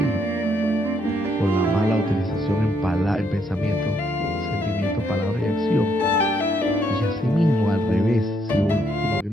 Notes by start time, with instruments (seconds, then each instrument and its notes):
Already playing: violin D5
0.03 grand piano A3 D4 F4, cello C4
0.23 cello A#3
0.42 cello A3
0.63 grand piano A3 D4 F4
0.83 cello C4
1.03 grand piano G2, cello A#3, violin G4
1.24 grand piano G3 D4 A#4, cello D4
1.44 cello F4
1.64 grand piano A2, cello E4
1.84 grand piano G3 C#4 A4, cello D4
2.05 cello C#4
2.28 grand piano D2, cello D4, violin A4
2.51 grand piano F3 D4 A4
2.93 violin A4
3.14 grand piano F3 D4 A4, violin C5
3.37 violin A#4
3.58 grand piano D2 F3 D4 A4, cello D4, violin D5
3.99 cello F4, violin F5
4.20 grand piano E2 G3 C#4 A4
4.61 cello E4, violin E5
4.81 grand piano F2, cello D4, violin D5
5.02 cello C4, violin C5
5.22 cello A#3, violin A#4
5.40 grand piano A3 D4 A4, cello A3, violin A4
6.00 grand piano G2 A#3 D4 D5, cello A4, violin A5
6.20 cello G4, violin G5
6.40 cello E4, violin E5
6.61 grand piano G#2 B3 F4 D5, cello D4, violin D5
6.82 cello C#4, violin C#5
7.03 cello B3, violin B4
7.24 grand piano A2 A3 F4 D5, cello A3, violin A4
7.87 grand piano A2 A3 E4 C#5
8.49 grand piano D2 A3 F4 D5, cello D4, violin D5
8.70 cello E4, violin E5
8.90 cello F4, violin F5
9.11 grand piano E2 A3 G4 C#5